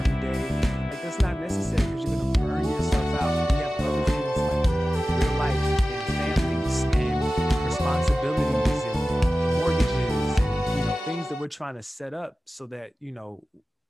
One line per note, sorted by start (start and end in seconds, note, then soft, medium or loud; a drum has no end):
0.00 2.18 C3 medium
0.00 2.18 G3 medium
0.00 2.18 B3 medium
0.00 2.18 D4 medium
0.00 2.18 E4 medium
0.05 0.40 C2 medium
0.05 kick loud
0.05 closed hi-hat medium
0.34 open hi-hat medium
0.50 0.60 D2 medium
0.62 0.86 C2 medium
0.62 kick medium
0.62 snare loud
0.62 closed hi-hat medium
0.92 open hi-hat medium
1.20 1.32 C2 loud
1.20 kick loud
1.20 closed hi-hat medium
1.49 1.61 G2 medium
1.49 open hi-hat medium
1.65 1.80 A1 medium
1.78 1.90 G1 medium
1.78 2.39 E4 medium
1.78 kick loud
1.78 snare loud
1.78 closed hi-hat medium
2.06 2.19 B1 medium
2.06 open hi-hat medium
2.22 2.33 C2 medium
2.34 2.69 D2 loud
2.34 4.62 C3 medium
2.34 4.62 F#3 medium
2.34 4.62 A3 medium
2.34 6.90 D4 medium
2.34 4.03 F#4 medium
2.34 4.62 F#4 medium
2.34 2.67 F#4 medium
2.34 4.03 F#5 loud
2.34 kick loud
2.34 closed hi-hat medium
2.63 3.22 A4 medium
2.63 open hi-hat medium
2.79 2.89 E2 medium
2.79 closed hi-hat soft
2.91 3.15 D2 loud
2.91 kick medium
2.91 snare loud
2.91 closed hi-hat medium
3.21 3.43 E2 medium
3.21 3.74 D5 loud
3.21 open hi-hat medium
3.36 closed hi-hat soft
3.50 kick loud
3.50 closed hi-hat medium
3.74 3.82 D5 medium
3.79 4.01 D2 medium
3.79 4.68 C5 loud
3.79 open hi-hat medium
3.94 closed hi-hat soft
4.06 4.19 D3 medium
4.06 4.63 A4 medium
4.06 4.63 A5 medium
4.06 kick loud
4.06 snare loud
4.06 closed hi-hat medium
4.36 4.48 D2 medium
4.36 open hi-hat medium
4.51 4.62 D2 medium
4.51 closed hi-hat soft
4.64 4.99 E2 medium
4.64 6.91 E3 medium
4.64 6.91 G3 medium
4.64 6.91 B3 medium
4.64 6.91 G4 medium
4.64 6.90 G4 medium
4.64 4.97 B4 medium
4.64 6.89 G5 medium
4.64 kick loud
4.64 closed hi-hat medium
4.93 5.51 A4 medium
4.93 open hi-hat medium
5.09 5.19 E2 medium
5.09 closed hi-hat medium
5.21 5.51 B1 medium
5.21 kick medium
5.21 snare loud
5.21 closed hi-hat medium
5.50 5.73 D2 medium
5.50 6.07 G4 medium
5.50 open hi-hat medium
5.65 closed hi-hat soft
5.79 kick loud
5.79 closed hi-hat medium
6.07 6.30 D2 medium
6.07 open hi-hat medium
6.22 closed hi-hat soft
6.36 6.59 E2 loud
6.36 6.96 E4 medium
6.36 kick loud
6.36 snare loud
6.36 closed hi-hat medium
6.64 6.88 C2 medium
6.64 open hi-hat medium
6.79 closed hi-hat soft
6.93 7.28 D2 loud
6.93 11.35 D3 medium
6.93 9.20 F#3 medium
6.93 9.20 A3 medium
6.93 9.20 C4 medium
6.93 9.20 F#4 medium
6.93 8.34 F#4 loud
6.93 7.24 F#4 medium
6.93 8.34 F#5 medium
6.93 kick loud
6.93 closed hi-hat medium
7.22 7.75 A4 loud
7.22 open hi-hat medium
7.37 7.51 E2 loud
7.37 closed hi-hat medium
7.50 7.73 D2 medium
7.50 kick loud
7.50 snare loud
7.50 closed hi-hat medium
7.73 7.82 D5 medium
7.79 8.02 E2 medium
7.79 8.52 C5 loud
7.79 open hi-hat medium
7.94 closed hi-hat medium
8.08 kick loud
8.08 closed hi-hat medium
8.36 8.59 D2 loud
8.36 9.20 A4 medium
8.36 9.21 A5 medium
8.36 open hi-hat medium
8.52 8.92 C5 loud
8.52 closed hi-hat soft
8.65 8.77 D3 loud
8.65 kick loud
8.65 snare loud
8.65 closed hi-hat medium
8.94 9.06 D2 medium
8.94 10.12 B4 loud
8.94 open hi-hat medium
9.09 9.20 D2 medium
9.09 closed hi-hat soft
9.22 9.57 E2 loud
9.22 10.36 E3 medium
9.22 10.36 G3 medium
9.22 11.35 B3 medium
9.22 10.36 E4 medium
9.22 10.34 G4 medium
9.22 10.34 G5 medium
9.22 kick loud
9.22 closed hi-hat medium
9.51 open hi-hat medium
9.67 9.77 E2 medium
9.67 closed hi-hat soft
9.80 10.03 B1 loud
9.80 kick loud
9.80 snare loud
9.80 closed hi-hat medium
10.08 10.31 D2 medium
10.08 10.40 A4 medium
10.08 open hi-hat medium
10.24 closed hi-hat soft
10.36 10.60 G1 loud
10.36 11.35 F#3 medium
10.36 11.35 G3 medium
10.36 11.45 F#4 medium
10.36 11.35 F#4 medium
10.36 10.95 B4 medium
10.36 11.45 F#5 loud
10.36 kick loud
10.36 closed hi-hat medium
10.66 10.89 A1 medium
10.66 open hi-hat medium
10.82 closed hi-hat soft